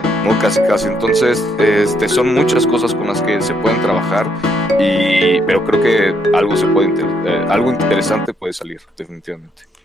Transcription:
X:1
M:4/4
L:1/16
Q:1/4=116
K:A
V:1 name="Marimba"
z4 c4 A4 G4 | F2 F E4 z8 z | z4 c4 A4 G4 | G2 F E4 z8 z |]
V:2 name="Grand piano"
[E,A,CE]2 [E,A,CE]2 [E,A,CF]2 [E,A,CE]2 [E,A,CE]2 [E,A,CE]2 [E,A,CE]2 [E,F,B,E]2- | [E,F,B,E]2 [E,F,B,E]2 [E,F,B,E]2 [E,F,B,E]2 [E,F,B,D]2 [E,F,B,E]2 [E,F,B,E]2 [E,A,CE]2- | [E,A,CE]2 [E,A,CE]2 [E,A,CE]2 [E,A,CE]2 [E,A,CF]2 [E,A,CE]2 [E,A,CE]2 [E,G,CE]2- | [E,G,CE]2 [E,G,CE]2 [E,G,CE]2 [E,G,CE]2 [E,G,B,D]2 [E,G,B,D]2 [E,G,B,D]2 [E,G,B,C]2 |]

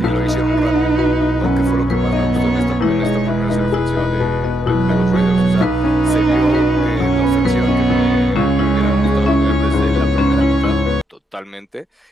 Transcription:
X:1
M:3/4
L:1/16
Q:1/4=66
K:B
V:1 name="Viola"
B8 c2 c2 | c2 B6 B2 c2 | B4 B2 c6 | c12 |]
V:2 name="Marimba"
B d z f B z f b B d d z | E G z B E z B d E G G z | B d z f B z f b B d d z | C E z G C z G B C E E z |]
V:3 name="Upright piano"
B,,, D E D F D F,, C F,, D F,, C | E,, D E D G D B,, B, B,, D B,, B, | B,,, C D C F C F,, B, F,, C F,, B, | C,, C D C E C G,, B, G,, C G,, B, |]
V:4 name="Cello"
D6 C2 B,4 | G,6 z2 F,4 | D6 C2 B,4 | G,6 z6 |]
V:5 name="Double bass" clef=bass
B,,,12 | E,,,12 | B,,,12 | C,,12 |]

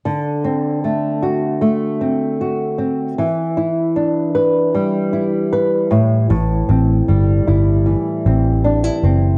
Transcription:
X:1
M:4/4
L:1/16
Q:1/4=77
K:Dmix
V:1 name="Nylon-string guitar"
D,2 C2 A,2 F2 A,2 C2 F2 C2 | E,2 E2 D2 B2 G,2 E2 B2 A,,2 | A,,2 C2 G,2 E2 E,2 C2 D E C2 |]
V:2 name="Picked electric bass" clef=bass
z16 | z16 | A,,,2 A,,,2 G,,,2 G,,,3 z A,,,4 F,,,2 |]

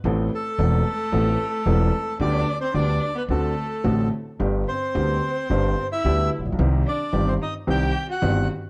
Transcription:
X:1
M:4/4
L:1/16
Q:1/4=110
K:G
V:1 name="Bandoneon"
z2 A12- A2 | d3 c d3 B A6 z2 | z2 c8- c e3 z2 | z2 d3 c _e2 g3 f3 z2 |]
V:2 name="Violin"
z2 A,12- A,2 | D3 C D3 B, A,6 z2 | z2 C8- C E3 z2 | z2 D3 C _E2 G3 F3 z2 |]
V:3 name="Upright piano" clef=bass
[A,,,A,,E,B,CA]2 z2 [E,,,E,,E,B,CA]2 z2 [A,,,A,,E,B,CA]2 z2 [E,,,E,,E,B,CA]2 z2 | [D,,D,G,B,G]2 z2 [D,,D,G,B,G]2 z2 [D,,D,A,CF]2 z2 [A,,,A,,D,A,CF]2 z2 | [G,,,G,,D,G,B,G]2 z2 [D,,D,G,B,G]2 z2 [G,,,G,,D,G,B,G]2 z2 [D,,D,G,B,G]2 z/2 A,,,/2 _B,,,/2 =B,,,/2 | [C,,C,_E,G,CG]2 z2 [G,,,G,,E,G,CG]2 z2 [C,,C,E,G,CG]2 z2 [G,,,G,,E,G,CG]2 z2 |]
V:4 name="Upright bass" clef=bass
A,,,3/2 z2 z/2 E,,,3/2 z2 z/2 A,,,3/2 z2 z/2 E,,,3/2 z2 z/2 | D,,3/2 z2 z/2 D,,3/2 z2 z/2 D,,3/2 z2 z/2 A,,,3/2 z2 z/2 | G,,,3/2 z2 z/2 D,,3/2 z2 z/2 G,,,3/2 z2 z/2 D,,3/2 z A,,,/2 _B,,,/2 =B,,,/2 | C,,3/2 z2 z/2 G,,,3/2 z2 z/2 C,,3/2 z2 z/2 G,,,3/2 z2 z/2 |]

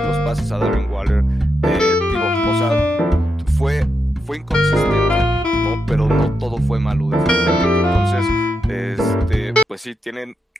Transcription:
X:1
M:4/4
L:1/8
Q:"Swing" 1/4=174
K:Dm
V:1 name="Tenor saxophone"
B, z6 z | z2 A G F E2 D- | D z6 z | z2 B _A G F2 E- |
E z6 z | z2 B A G F2 E- | E z6 A |]
V:2 name="Grand piano"
z3 [G,B,DFA] z4 | z [F,CDEA] z6 | z [F,CDEA] z6 | z3 [_A,CDFB]3 z2 |
z3 [G,B,^CEA] z4 | z [F,CDEA]2 [F,CDEA]3 z2 | z4 [G,B,^CEA] z3 |]
V:3 name="Upright bass" clef=bass
G,,,2 A,,,2 B,,,2 C,,2 | D,,2 F,,2 G,,2 A,,2 | F,,2 E,,2 D,,2 C,,2 | B,,,2 G,,,2 _A,,,2 B,,, z |
A,,,2 G,,,2 A,,,2 ^C,,2 | D,,2 E,,2 F,,2 G,,2 | A,,2 B,,2 (3A,, G,, E,, B,,2 |]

